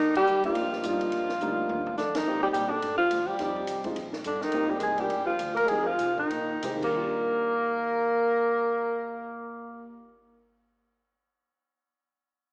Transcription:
Already playing: tenor saxophone D#3, alto saxophone D#4
0.00 upright bass D#2
0.15 tenor saxophone G3, alto saxophone G4, kick, ride
0.26 upright bass C2, hi-hat pedal
0.44 tenor saxophone F3, grand piano G3 A#3 D4 D#4 F4, alto saxophone F4, kick, ride
0.55 upright bass A#1, kick, ride
0.72 snare
0.83 upright bass G1, grand piano G3 A#3 D4 D#4 F4, kick, hi-hat pedal, ride
1.01 ride
1.12 upright bass A#1, kick, ride
1.29 snare
1.40 upright bass D2, grand piano G3 A#3 D4 D#4 F4, hi-hat pedal, high tom
1.69 upright bass D#2, high tom
1.86 floor tom
1.97 upright bass F2, tenor saxophone D3, alto saxophone D4, snare, hi-hat pedal
2.15 tenor saxophone D#3, alto saxophone D#4, snare, ride
2.26 upright bass G#2, grand piano A#3 C4 D#4 G4
2.43 tenor saxophone G3, alto saxophone G4
2.53 upright bass A#2, tenor saxophone G3, alto saxophone G4, kick, hi-hat pedal, ride
2.70 tenor saxophone D3, alto saxophone D4
2.82 upright bass G2, kick, ride
2.98 tenor saxophone F3, alto saxophone F4
3.11 upright bass D#2, kick, hi-hat pedal, ride
3.27 tenor saxophone G3, alto saxophone G4, muted upright bass stroke
3.39 upright bass F2, grand piano G3 C4 D#4 G4, kick, snare, ride
3.56 kick
3.67 upright bass C2, kick, hi-hat pedal, ride
3.84 grand piano G#3 C4 D#4 F4, kick, ride
3.96 upright bass A#1, kick, ride
4.13 snare
4.24 upright bass G1, tenor saxophone D3, alto saxophone D4, kick, hi-hat pedal, ride
4.40 tenor saxophone D#3, alto saxophone D#4, snare
4.52 upright bass G#1, grand piano A#3 C4 D#4 G4, kick, ride
4.68 tenor saxophone G3, alto saxophone G4
4.79 upright bass C2, tenor saxophone G#3, kick, hi-hat pedal, ride
4.83 alto saxophone G#4
4.96 tenor saxophone G3, grand piano A#3 D4 F4 A#4, alto saxophone G4, ride
5.10 upright bass G2, kick, ride
5.25 tenor saxophone F3, alto saxophone F4, muted upright bass stroke
5.39 upright bass D2, kick, hi-hat pedal, ride
5.54 tenor saxophone A#3, alto saxophone A#4, ride
5.67 upright bass F2, tenor saxophone G#3, grand piano G#3, alto saxophone G#4, kick, ride
5.71 grand piano C4 D#4 G4
5.84 tenor saxophone F3, alto saxophone F4
5.99 upright bass C3, kick, hi-hat pedal, ride
6.16 tenor saxophone D#3, alto saxophone D#4, kick
6.30 upright bass A#2, kick, ride
6.62 upright bass C3, grand piano G#3 C4 D#4 G4, kick, hi-hat pedal, ride
6.71 grand piano D#2
6.77 grand piano D#3
6.82 upright bass D#2, grand piano G3, alto saxophone A#3, tenor saxophone A#4, kick, crash
6.90 grand piano D4
6.96 grand piano F4

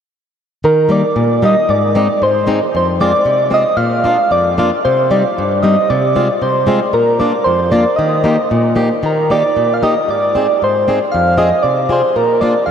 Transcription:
0.64 steel-string acoustic guitar D#3, soft synth lead A#4
0.89 steel-string acoustic guitar G3 A#3 D#4, soft synth lead D5
1.16 steel-string acoustic guitar A#2
1.43 steel-string acoustic guitar G3 A#3 D#4, soft synth lead D#5
1.69 steel-string acoustic guitar G#2, soft synth lead D5
1.95 steel-string acoustic guitar G#3 C4 D#4
2.22 steel-string acoustic guitar G#2, soft synth lead C5
2.47 steel-string acoustic guitar G#3 C4 D#4
2.75 steel-string acoustic guitar F2, soft synth lead C5
3.01 steel-string acoustic guitar G#3 C4 F4, soft synth lead D5
3.25 steel-string acoustic guitar C3
3.50 steel-string acoustic guitar G#3 C4 F4, soft synth lead D#5
3.77 steel-string acoustic guitar A#2, soft synth lead F5
4.04 steel-string acoustic guitar A#3 D4 F4
4.31 steel-string acoustic guitar F2, soft synth lead D5
4.58 steel-string acoustic guitar A#3 D4 F4
4.85 steel-string acoustic guitar C3, soft synth lead C5
5.11 steel-string acoustic guitar G3 C4 D#4, soft synth lead D5
5.38 steel-string acoustic guitar G2
5.63 steel-string acoustic guitar G3 C4 D#4, soft synth lead D#5
5.90 steel-string acoustic guitar C3, soft synth lead D5
6.15 steel-string acoustic guitar G#3 C4 F4
6.42 steel-string acoustic guitar C3, soft synth lead C5
6.67 steel-string acoustic guitar G#3 C4 F4
6.93 steel-string acoustic guitar A#2, soft synth lead A#4
7.20 steel-string acoustic guitar A#3 D4 F4, soft synth lead D5
7.44 steel-string acoustic guitar F2, soft synth lead C5
7.72 steel-string acoustic guitar A#3 D4 F4, soft synth lead D5
7.96 steel-string acoustic guitar D#3, soft synth lead D#5
8.24 steel-string acoustic guitar A#3 D#4 G4
8.51 steel-string acoustic guitar A#2
8.76 steel-string acoustic guitar A#3 D#4 G4
9.03 steel-string acoustic guitar D#3, soft synth lead A#4
9.30 steel-string acoustic guitar A#3 D#4 G4, soft synth lead D5
9.57 steel-string acoustic guitar A#2
9.74 soft synth lead F5
9.83 steel-string acoustic guitar A#3 D#4 G4, soft synth lead D#5
10.08 steel-string acoustic guitar G#2, soft synth lead D5
10.35 steel-string acoustic guitar C4 D#4 G#4
10.62 steel-string acoustic guitar G#2, soft synth lead C5
10.88 steel-string acoustic guitar C4 D#4 G#4
11.12 steel-string acoustic guitar F2, soft synth lead F5
11.38 steel-string acoustic guitar C4 F4 G#4, soft synth lead D#5
11.63 steel-string acoustic guitar C3, soft synth lead D5
11.89 steel-string acoustic guitar C4 F4 G#4, soft synth lead C5
12.16 steel-string acoustic guitar A#2, soft synth lead A#4
12.41 steel-string acoustic guitar A#3 D4 F4, soft synth lead D5
12.66 steel-string acoustic guitar F2, soft synth lead F5

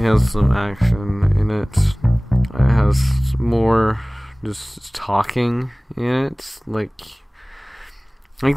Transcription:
0.14 picked electric bass B1
0.41 picked electric bass C2
0.81 picked electric bass A#1
1.09 muted picked electric bass stroke
1.22 picked electric bass G1
1.64 muted picked electric bass stroke
1.77 picked electric bass G1
2.04 picked electric bass A#1
2.32 picked electric bass B1
2.59 picked electric bass C2

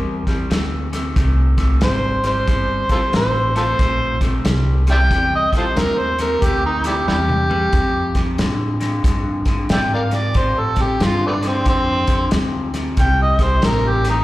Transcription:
Already playing: upright bass E2, clean electric guitar C3 G3
0.27 clean electric guitar C3 G3, kick, snare, closed hi-hat
0.50 upright bass D2, clean electric guitar C3 A3, snare, closed hi-hat
0.93 clean electric guitar C3 A3, snare, closed hi-hat
1.16 upright bass C2, clean electric guitar C3 A3, kick, snare, closed hi-hat
1.58 clean electric guitar C3 A3, kick, snare, closed hi-hat
1.81 upright bass G#1, clean electric guitar C3 G3, harmonica C5, snare, closed hi-hat
2.24 clean electric guitar C3 G3, harmonica C5, snare, closed hi-hat
2.47 upright bass G1, clean electric guitar C3 G3, kick, snare, closed hi-hat
2.89 clean electric guitar C3 G3, harmonica F4 A4 C5, kick, snare, closed hi-hat
3.13 upright bass A1, clean electric guitar C3 A3, harmonica C5, snare, closed hi-hat
3.56 clean electric guitar C3 A3, harmonica F4 A4 C5, snare, closed hi-hat
3.79 upright bass A#1, clean electric guitar C3 A3, kick, snare, closed hi-hat
4.21 clean electric guitar C3 A3, kick, snare, closed hi-hat
4.45 upright bass C2, clean electric guitar C3 G3, snare, closed hi-hat
4.87 clean electric guitar C3 G3, snare, closed hi-hat
4.91 harmonica D5 E5 G5
5.11 upright bass E2, clean electric guitar C3 G3, kick, snare, closed hi-hat
5.36 harmonica D#5
5.52 clean electric guitar C3 G3, muted upright bass stroke, kick, snare, closed hi-hat
5.57 harmonica F4 A4 C5
5.76 upright bass D#2, clean electric guitar C3 A3, harmonica A#4, snare, closed hi-hat
5.99 harmonica C5
6.18 clean electric guitar C3 A3, harmonica A#4, snare, closed hi-hat
6.42 upright bass D2, clean electric guitar C3 A3, harmonica G4, kick, snare, closed hi-hat
6.66 harmonica D#4
6.84 clean electric guitar C3 A3, harmonica D4 E4 G4, snare, closed hi-hat
7.08 upright bass E2, clean electric guitar C3 G3, harmonica D4 E4 G4, snare
7.29 mid tom
7.50 clean electric guitar C3 G3, floor tom
7.73 upright bass F2, clean electric guitar F2 C3, kick, snare, closed hi-hat
8.15 clean electric guitar F2 C3, kick, snare, closed hi-hat
8.38 clean electric guitar F2 D3, upright bass A2, snare, closed hi-hat
8.80 clean electric guitar F2 D3, snare, closed hi-hat
9.04 clean electric guitar F2 D3, upright bass G2, kick, snare, closed hi-hat
9.45 clean electric guitar F2 D3, kick, snare, closed hi-hat
9.69 clean electric guitar F2 C3, upright bass G#2, harmonica D5 E5 G5, snare, closed hi-hat
9.94 harmonica A#4 D5 F5
10.11 clean electric guitar F2 C3, snare, closed hi-hat
10.15 harmonica D5
10.34 clean electric guitar F2 C3, upright bass A2, harmonica C5, kick, snare, closed hi-hat
10.60 harmonica A4
10.76 clean electric guitar F2 C3, kick, snare, closed hi-hat
10.82 harmonica G4
11.00 clean electric guitar F2 D3, upright bass G2, harmonica F4, snare, closed hi-hat
11.26 harmonica A3 B3 D4
11.42 clean electric guitar F2 D3, snare, closed hi-hat
11.47 harmonica C4
11.65 clean electric guitar F2 D3, upright bass F2, harmonica C4, kick, snare, closed hi-hat
12.07 clean electric guitar F2 D3, kick, snare, closed hi-hat
12.31 upright bass D2, clean electric guitar F2 C3, snare, closed hi-hat
12.74 clean electric guitar F2 C3, snare, closed hi-hat
12.97 upright bass C2, clean electric guitar C3 G3, harmonica G5, kick, snare, closed hi-hat
13.22 harmonica D#5
13.39 clean electric guitar C3 G3, kick, snare, closed hi-hat
13.44 harmonica C5
13.62 upright bass A1, clean electric guitar C3 A3, harmonica A#4, snare, closed hi-hat
13.88 harmonica G4
14.04 clean electric guitar C3 A3, snare, closed hi-hat
14.10 harmonica D#4

